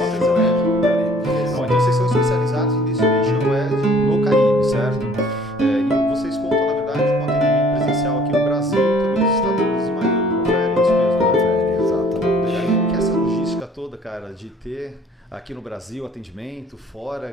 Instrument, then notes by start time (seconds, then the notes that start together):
nylon-string guitar
Already playing: F3
0.21 C5
0.36 A3
0.64 E4
0.83 D5
1.24 D3 C5
1.54 C3
1.68 B2 B4
2.11 B3 A4
2.56 D#4
2.98 A2 A4
3.26 B2
3.40 C#3
3.45 G#4
3.71 G#4
3.83 G#3
4.32 C5
4.72 C3
5.00 A#2
5.14 A2
5.18 C#5
5.59 C#4
5.90 E5
6.51 A4
6.94 D3
6.99 C5
7.28 E5
7.41 D4
7.81 E5
7.88 F5
8.33 D5
8.72 G3 C5
9.16 A3
9.21 A#4
9.43 G3
9.58 F#3 E4 G#4
10.01 A#3 F#4
10.30 E4
10.45 F3 A4
10.76 C5
10.87 A3
11.20 A#4
11.34 A4
11.78 E4 G4
12.22 F3 E4 G4
12.67 A3
12.97 G4
13.14 E4